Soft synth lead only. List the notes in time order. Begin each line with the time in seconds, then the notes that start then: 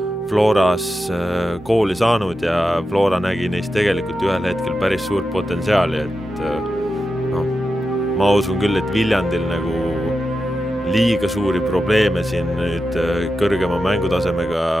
Already playing: G4
3.88 A#4
4.49 C5
6.27 G#4
6.88 G4
8.68 A#4
9.23 C5
13.50 A#4
14.09 C5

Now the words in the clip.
Floras äh, kooli saanud ja Flora nägi neis tegelikult ühel hetkel päris suurt potentsiaali, et äh, noh, ma usun küll, et Viljandil nagu liiga suuri probleeme siin nüüd äh, kõrgema mängutasemega